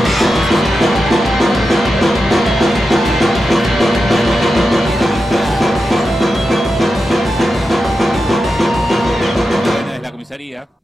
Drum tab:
CC |x-------|--------|--------|--------|
RD |--x-x-x-|x-x-x-x-|x-x-x-x-|x-x-----|
HH |--------|--------|--------|--------|
SD |-o-o-o-o|-o-o-o-o|-o-o-o-o|-o-ooooo|
BD |o-o-o-o-|o-o-o-o-|o-o-o-o-|o-o-o-o-|

CC |--------|--------|--------|--------|
RD |--------|--------|--------|--------|
HH |o-o-o-o-|o-o-o-o-|o-o-o-o-|o-o-----|
SD |-o-o-o-o|-o-o-o-o|-o-o-o-o|-o-ooooo|
BD |o-o-o-o-|o-o-o-o-|o-o-o-o-|o-o-o-o-|

CC |x-------|
RD |--------|
HH |--------|
SD |o-------|
BD |--------|